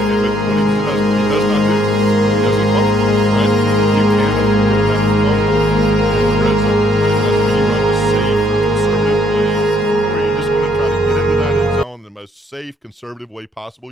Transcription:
Already playing: G#1 D#3 G#3 A#3 G#4 A#4 C5 A#5
9.90 F#1 D#3 A#3 D#6
10.92 F3
11.27 F5

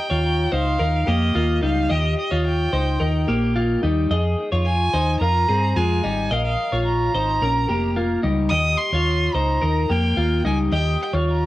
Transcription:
Already playing: G5
0.10 D#2 F4 C#5
0.52 C#2 D#4 C5 F5
0.79 D#2 D#4 A#4
1.07 F2 A#3 G4 D#5
1.35 D#2 A#3 F4
1.62 C#2 G3 D#4 F5
1.90 D#2 G4 D#5
2.19 D#5
2.31 D#2 F4 C#5
2.47 G5
2.73 C#2 D#4 C5
3.00 D#2 D#4 A#4
3.28 A#1 A#3 G4
3.56 A#3 F4
3.83 D#2 G3 D#4
4.10 F2 G#4 D#5
4.52 F2 F4 C#5
4.65 G#5
4.93 D#2 D#4 C5
5.20 F2 F4 A#4 A#5
5.48 G2 C4 G#4
5.76 F2 G#3 F4 G#5
6.04 G#1 G3 D#4
6.31 A#1 A#4 D#5 F5
6.44 F5
6.72 A#1 F4 C#5
6.86 A#5
7.14 G#1 D#4 C5
7.41 A#1 C#4 A#4
7.69 F1 A#3 G4
7.97 A#3 F4
8.23 C#2 G3 D#4
8.50 D#2 G4 D#5 D#6
8.78 C6
8.92 D#2 F4 C#5
9.34 C#2 D#4 C5 A#5
9.61 D#2 D#4 A#4
9.90 F2 A#3 G4 G5
10.17 D#2 A#3 F4
10.44 C#2 G3 D#4 G#5
10.72 D#2 G4 D#5 G5
11.02 G5
11.13 D#2 F4 C#5
11.30 A#5

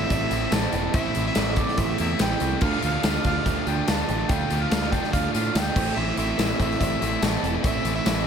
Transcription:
Already playing: A2 E3 A3 C4 E4 A4 E5
0.09 A1 A2 E3 A3 C4 E4 A4 C5 D5, kick, closed hi-hat
0.29 A1 A3 C4 E4, closed hi-hat
0.50 A1 E3 A3 C4 E4 A4 C5 E5 A5, snare, closed hi-hat, tambourine
0.73 E1 A3 C4 E4, closed hi-hat
0.92 A1 A2 E3 A3 C4 E4 A4 C5 E5, kick, closed hi-hat
1.14 A1 A3 C4 E4, closed hi-hat
1.27 E5
1.35 A1 A2 E3 A3 C4 E4 A4 C5 D5, snare, closed hi-hat, tambourine
1.56 A3 C4 E4 D5, kick, closed hi-hat
1.68 snare
1.77 A1 A2 E3 A3 C4 E4 A4 C5 E5, kick, closed hi-hat
1.98 E2 A3 C4 E4 E5, closed hi-hat
2.19 A1 E3 A3 C4 E4 A4 C5 E5 G5, snare, closed hi-hat, tambourine
2.40 C2 A3 C4 E4, closed hi-hat
2.61 D2 D3 A3 D4 F4 A4 D5 F5, kick, crash
2.82 D2 A3 D4 F4 F5, closed hi-hat
3.02 D2 D3 A3 D4 F4 A4 D5 G5, snare, closed hi-hat, tambourine
3.24 D2 A3 D4 F4 F5, kick, closed hi-hat
3.44 D2 D3 A3 D4 F4 A4 D5 E5, kick, closed hi-hat
3.66 D2 A3 D4 F4 G5, closed hi-hat
3.86 D2 D3 A3 D4 F4 A4 D5 F5 A5, snare, closed hi-hat, tambourine
4.09 A1 A3 D4 F4, closed hi-hat
4.28 D2 D3 A3 D4 F4 A4 D5 E5 G5, kick, closed hi-hat
4.50 D2 A3 D4 F4, closed hi-hat
4.61 F5
4.69 D2 D3 A3 D4 F4 A4 D5 F5, snare, closed hi-hat, tambourine
4.83 snare
4.91 A3 D4 F4 G5, kick, closed hi-hat
5.04 snare
5.12 D2 D3 A3 D4 F4 A4 D5 F5, kick, closed hi-hat
5.33 A2 A3 D4 F4 F5, closed hi-hat
5.53 D2 D3 A3 D4 F4 A4 D5 F5 G5, snare, closed hi-hat, tambourine
5.75 A1 A2 E3 A3 C4 E4 A4 C5 E5, kick, crash
5.96 A1 A2 E3 A3 C4 E4 E5
6.17 A1 A3 C4 E4 E5, closed hi-hat
6.37 A1 A2 E3 A3 C4 E4 A4 C5 D5, snare, closed hi-hat, tambourine
6.50 snare
6.58 A1 A3 C4 E4 E5, kick, closed hi-hat
6.71 snare
6.79 A1 A2 E3 A3 C4 E4 A4 C5 D5, kick, closed hi-hat
7.01 A1 A3 C4 E4, closed hi-hat
7.21 A1 E3 A3 C4 E4 A4 C5 E5 A5, snare, closed hi-hat, tambourine
7.43 E1 A3 C4 E4, closed hi-hat
7.63 A1 A2 E3 A3 C4 E4 A4 C5 D5 E5, kick, closed hi-hat
7.84 A1 A3 C4 E4, closed hi-hat
7.95 E5
8.04 A1 A2 E3 A3 C4 E4 A4 C5 E5, snare, closed hi-hat, tambourine

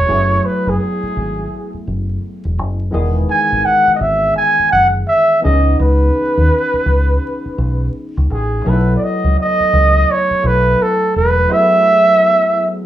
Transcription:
Already playing: C#5
0.05 F#1 F#3 G#3 B3 E4 G#4
0.13 A3
0.46 B4
0.67 F#1 G#4
1.03 muted fingered electric bass stroke
1.17 G#1
1.74 muted fingered electric bass stroke
1.87 F#1
2.45 E1
2.59 F#1
2.91 E1 D#3 E3 G#3 B3 G#4
3.30 G#5
3.52 G#1
3.65 F#5
3.87 muted fingered electric bass stroke
3.95 D#5
4.01 G#1 E5
4.37 G#5
4.59 muted fingered electric bass stroke
4.72 F#1 F#5
5.07 E5
5.41 E3 B3 C#4 D#4 G#4 D#5
5.45 C#2
5.79 C#2 B4
6.37 D#2
6.73 muted fingered electric bass stroke
6.86 C#2
7.46 muted fingered electric bass stroke
7.58 B1
8.17 C#2
8.31 A1 G#4
8.64 B1 F#3 A3 B3 D#4 A4
8.69 E4 B4
8.96 D5
9.04 D#5
9.24 C#2
9.40 D#5
9.60 muted fingered electric bass stroke
9.73 C#2
10.11 C#5
10.31 muted fingered electric bass stroke
10.42 B1 F#3 A3 B3 E4 A4
10.47 B4
10.82 A4
11.16 E1 B4
11.48 F#3 A3 B3 E4 G#4 E5

